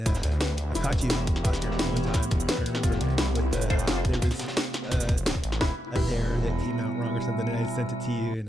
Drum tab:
CC |----------------|----------------|----------------|----------------|
HH |x-xxx-x-xxx-x-x-|x-x-x-x-x-x-x-x-|x-xxx-x-xxx-x-x-|x-xxx-x-x-x-x-x-|
SH |xx--x---xx-xx---|xx--x---xx-xx---|xx--x---xx-xx---|xx--x---xx-xx---|
SD |-o--o-------o--o|-o-oo--oo---o--o|-o--o-------o--o|-oooo-oooo--o--o|
BD |o---------o---o-|o-------o-o--o--|o---------o---o-|o-------o-o--o--|

CC |----x-----------|----------------|
HH |----------------|----------------|
SH |----------------|----------------|
SD |o---------------|----------------|
BD |o---o-----------|----------------|